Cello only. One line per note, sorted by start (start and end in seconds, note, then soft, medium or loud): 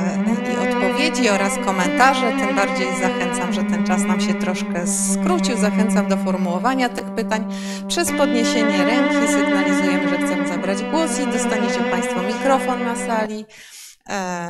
0.00 0.17 G3 medium
0.15 1.36 B3 medium
1.35 1.57 C4 medium
1.55 1.73 B3 medium
1.71 1.86 C4 medium
1.84 2.00 D4 medium
1.98 2.88 C4 medium
2.88 3.00 C4 medium
3.00 3.51 B3 medium
3.50 4.76 G#3 medium
4.76 4.89 G#3 medium
4.89 7.31 G3 medium
8.07 10.59 D4 medium
10.57 13.24 B3 medium
13.22 13.26 C4 medium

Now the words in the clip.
i odpowiedzi oraz komentarze. Tym bardziej zachęcam, że ten czas nam się troszkę skrócił. Zachęcam do formułowania tych pytań. Przez podniesienie ręki sygnalizujemy, że chcemy zabrać głos i dostaniecie Państwo mikrofon na sali.